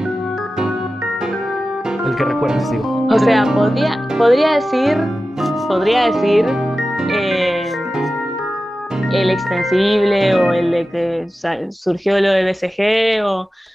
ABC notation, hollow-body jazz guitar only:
X:1
M:4/4
L:1/8
Q:"Swing" 1/4=187
K:Cm
V:1 name="Hollow-body jazz guitar"
z3 [A,,_G,CE] z3 [=G,=B,F_B] | z3 [G,=B,F^A] z3 [C,G,^A,E] | z3 [C,G,B,E] z [C,G,B,E]3 | z [=E,B,DG] z4 [=A,,G,^C^E]2 |
z [D,A,CF] z4 [F,CEA]2 | [C,B,EG]3 [G,,F,CD] z4 | z [D,CFA] z4 z [C,G,B,E]- | [C,G,B,E]2 z4 z [C,G,B,E] |
[C,G,B,E] z6 z |]